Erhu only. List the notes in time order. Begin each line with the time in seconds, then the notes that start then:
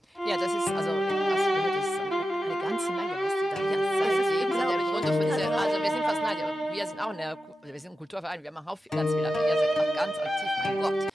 0.18 F4
0.67 G4
2.11 F4
2.22 G4
2.30 F4
2.42 G4
2.50 F4
2.61 G4
2.71 F4
3.01 F#4
3.20 G4
3.57 G4
4.51 F4
5.04 D#4
8.93 D#5
10.25 G5
10.45 G5
10.68 G4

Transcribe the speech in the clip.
Ja, das ist, also, hast du gehört, das ist eine, eine ganze Menge, was die dann Ja, es ist seitdem sind der Gründe wollte von dieser, also wir sind fast neidisch, wir sind auch eine, wir sind ein Kulturverein, wir machen auch ganz viel, aber ihr seid auch ganz aktiv, mein Gott.